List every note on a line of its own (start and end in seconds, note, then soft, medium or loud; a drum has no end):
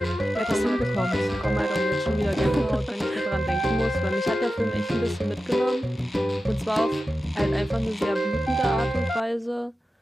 0.00 0.14 F2 medium
0.00 0.11 F4 medium
0.00 0.11 G#4 medium
0.00 0.11 C5 medium
0.04 0.21 F4 medium
0.04 short guiro medium
0.19 0.32 G2 loud
0.19 0.35 B4 loud
0.19 cowbell loud
0.19 high conga soft
0.19 long guiro medium
0.35 0.53 F5 loud
0.51 0.73 D4 medium
0.51 0.73 G4 medium
0.51 0.73 B4 medium
0.51 0.68 B4 medium
0.51 cowbell medium
0.51 high conga medium
0.51 short guiro medium
0.66 0.84 G4 loud
0.66 short guiro medium
0.81 0.95 B2 medium
0.81 0.97 B4 medium
0.81 cowbell medium
0.81 high conga soft
0.81 long guiro medium
0.97 1.04 B2 medium
0.97 1.14 F5 loud
1.12 1.39 G2 medium
1.12 1.35 D4 medium
1.12 1.36 G4 medium
1.12 1.28 B4 loud
1.12 1.36 B4 medium
1.12 cowbell medium
1.12 high conga medium
1.12 short guiro medium
1.29 1.43 G4 medium
1.29 short guiro medium
1.44 1.57 C2 loud
1.44 1.59 C5 medium
1.44 cowbell loud
1.44 high conga soft
1.44 high timbale medium
1.44 long guiro medium
1.59 2.21 C5 loud
1.59 high timbale loud
1.76 1.98 D#4 medium
1.76 1.98 G4 medium
1.76 1.98 C5 medium
1.76 cowbell medium
1.76 high conga medium
1.76 short guiro medium
1.92 low conga medium
1.92 short guiro medium
2.06 2.19 D#2 medium
2.06 cowbell medium
2.06 high conga soft
2.06 low timbale medium
2.06 long guiro medium
2.21 2.29 D#2 medium
2.21 2.37 G5 medium
2.21 high conga medium
2.33 2.60 D#4 medium
2.33 high conga medium
2.37 2.63 C2 medium
2.37 2.60 G4 medium
2.37 2.60 C5 medium
2.37 2.45 D#5 medium
2.37 cowbell medium
2.37 low timbale medium
2.37 short guiro medium
2.44 2.68 B4 medium
2.44 low conga loud
2.54 low conga medium
2.54 low timbale loud
2.54 short guiro medium
2.69 2.82 C2 medium
2.69 cowbell medium
2.69 high conga soft
2.69 long guiro medium
3.00 3.23 D#4 medium
3.00 3.23 G4 medium
3.00 3.09 A#4 medium
3.00 3.23 C5 medium
3.00 cowbell medium
3.00 high conga medium
3.00 short guiro medium
3.17 3.46 C5 loud
3.17 short guiro medium
3.32 3.45 D#2 medium
3.32 cowbell medium
3.32 high conga soft
3.32 long guiro medium
3.48 3.54 D#2 medium
3.48 3.77 G5 loud
3.48 high conga medium
3.63 3.89 C2 medium
3.63 3.85 D#4 medium
3.63 3.86 G4 medium
3.63 3.86 C5 medium
3.63 cowbell medium
3.63 high conga medium
3.63 low timbale medium
3.63 short guiro medium
3.79 4.09 C5 medium
3.79 short guiro medium
3.94 4.07 F2 loud
3.94 cowbell loud
3.94 high conga soft
3.94 long guiro medium
4.12 4.46 C5 loud
4.26 4.48 F4 medium
4.26 4.48 G#4 medium
4.26 4.48 C5 medium
4.26 cowbell medium
4.26 high conga medium
4.26 short guiro medium
4.42 4.59 A#4 medium
4.42 short guiro medium
4.57 4.70 G#2 medium
4.57 5.02 C5 medium
4.57 cowbell medium
4.57 high conga soft
4.57 long guiro medium
4.74 4.80 G#2 medium
4.89 5.14 F2 medium
4.89 5.11 F4 medium
4.89 5.11 G#4 medium
4.89 5.12 D#5 medium
4.89 cowbell medium
4.89 high conga medium
4.89 low conga medium
4.89 short guiro medium
5.05 short guiro medium
5.20 5.33 G2 loud
5.20 cowbell loud
5.20 high conga soft
5.20 long guiro medium
5.37 high conga medium
5.51 5.73 D4 medium
5.51 5.73 G4 medium
5.51 5.74 B4 loud
5.51 cowbell medium
5.51 high conga medium
5.51 short guiro medium
5.67 short guiro medium
5.83 5.95 B2 medium
5.83 cowbell medium
5.83 high conga soft
5.83 long guiro medium
5.98 6.04 B2 medium
5.98 high conga medium
6.13 6.39 G2 medium
6.13 6.36 D4 medium
6.13 6.36 G4 medium
6.13 6.36 B4 medium
6.13 cowbell medium
6.13 high conga medium
6.13 short guiro medium
6.29 short guiro medium
6.45 6.58 C2 loud
6.45 cowbell medium
6.45 high conga soft
6.45 long guiro medium
6.61 high conga medium
6.76 6.98 D#4 medium
6.76 6.99 G4 medium
6.76 6.99 C5 medium
6.76 cowbell medium
6.76 high conga medium
6.76 short guiro medium
6.92 low conga medium
6.92 short guiro medium
7.07 7.20 D#2 medium
7.07 cowbell medium
7.07 high conga soft
7.07 long guiro medium
7.23 7.30 D#2 medium
7.23 high conga medium
7.38 7.64 C2 medium
7.38 7.61 D#4 medium
7.38 7.61 G4 medium
7.38 7.61 C5 medium
7.38 cowbell medium
7.38 high conga medium
7.38 low conga medium
7.38 low timbale medium
7.38 short guiro medium
7.53 short guiro medium
7.69 7.83 C2 medium
7.69 cowbell loud
7.69 high conga soft
7.69 long guiro medium
7.86 high conga medium
8.00 8.23 D#4 medium
8.00 8.23 G4 medium
8.00 8.15 A#4 medium
8.00 8.23 C5 medium
8.00 cowbell medium
8.00 high conga medium
8.00 short guiro medium
8.15 8.45 C5 loud
8.15 short guiro medium
8.31 8.46 D#2 medium
8.31 cowbell medium
8.31 high conga soft
8.31 long guiro medium
8.47 8.54 D#2 medium
8.47 8.77 G5 loud
8.63 8.89 C2 medium
8.63 8.85 D#4 medium
8.63 8.86 G4 medium
8.63 8.86 C5 medium
8.63 cowbell medium
8.63 high conga medium
8.63 low timbale medium
8.63 short guiro medium
8.78 9.08 C5 medium
8.78 short guiro medium
8.94 9.07 F2 loud
8.94 cowbell loud
8.94 high conga soft
8.94 long guiro medium
9.10 9.20 F5 loud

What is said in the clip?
der das halt, hinbekommt. Ich bekomme halt auch jetzt schon wieder Gänsehaut, wenn ich daran denken muss, weil mich hat der Film echt ein bisschen mitgenommen. Und zwar auf halt einfach eine sehr wütende Art und Weise,